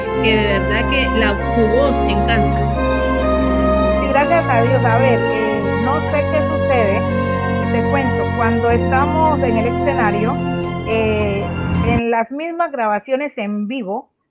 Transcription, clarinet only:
X:1
M:6/8
L:1/8
Q:3/8=42
K:Fphr
V:1 name="Clarinet"
=A c2 B _A z | c e2 d B2 | B d2 c B2 | F4- F z |]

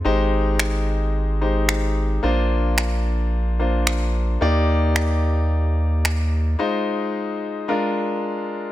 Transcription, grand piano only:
X:1
M:4/4
L:1/8
Q:1/4=110
K:Eb
V:1 name="Grand piano"
[A,EGc]4- [A,EGc] [A,EGc]3 | [B,DFc]4- [B,DFc] [B,DFc]3 | [B,EGd]8 | [A,EFc]4 [A,DFB]4 |]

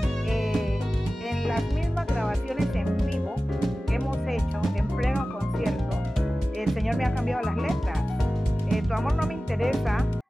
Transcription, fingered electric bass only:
X:1
M:4/4
L:1/16
Q:1/4=118
K:Ab
V:1 name="Fingered electric bass" clef=bass
A,,,4 E,, A,,,4 z _G,,,2 A,,, A,,,3 | B,,,2 z2 B,,, F,,4- F,, D,,2 B,,, z C,,2 | E,,4 G,, C,,4 z B,,,2 C,, B,,,3 | D,,2 z2 D,, A,,,4- A,,, _F,,2 D,, z _C,,2 |
A,,,4 E,, A,,,4 z _G,,,2 A,,, =A,,,3 |]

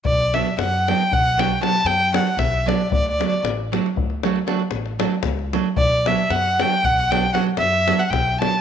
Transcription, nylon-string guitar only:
X:1
M:11/8
L:1/8
Q:1/4=115
K:Bm
V:1 name="Nylon-string guitar"
z [F,B,DF] z [F,B,DF] z [F,B,DF] [F,B,DF] z [F,B,DF] z [F,B,DF] | z [F,A,DF] z [F,A,DF] z [F,A,DF] [F,A,DF] z [F,A,DF] z [F,A,DF] | z [F,B,DF] z [F,B,DF] z [F,B,DF] [F,B,DF] z [F,B,DF] z [F,B,DF] |]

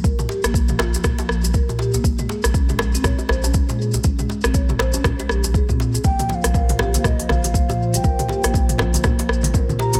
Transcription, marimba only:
X:1
M:4/4
L:1/16
Q:"Swing 16ths" 1/4=120
K:Bbdor
V:1 name="Marimba"
B z G B, z F, F z B, F, z G, B z G B, | z A, A z D A, z C d z c D z A, A z | D A, z C d z c D z A, G z A C z A | B, F, z G, B z G B, z F, F z B, F, z G, |
B z G B, z F, F z B, F, z G, B z G B, |]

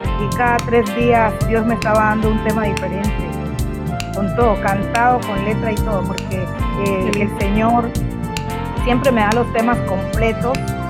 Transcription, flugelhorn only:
X:1
M:4/4
L:1/16
Q:1/4=110
K:F
V:1 name="Flugelhorn"
c6 d4 e2 c4 | A8- A2 z2 f2 e2 | d6 c2 B4- B3/2 e/2 d2 | c4 A4 z4 A2 B2 |
c6 d4 e2 f4 |]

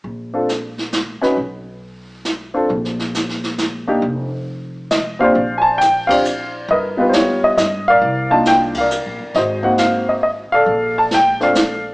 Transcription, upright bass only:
X:1
M:3/4
L:1/8
Q:"Swing" 1/4=136
K:Bb
V:1 name="Upright bass" clef=bass
B,,,4- B,,, z | =B,,,6 | B,,,4- B,,, _G,,, | F,,,6 |
B,,,6 | G,,,4 G,,2 | C,,4- (3C,, B,,, G,,, | _A,,,4- A,,, z |
B,,,6 |]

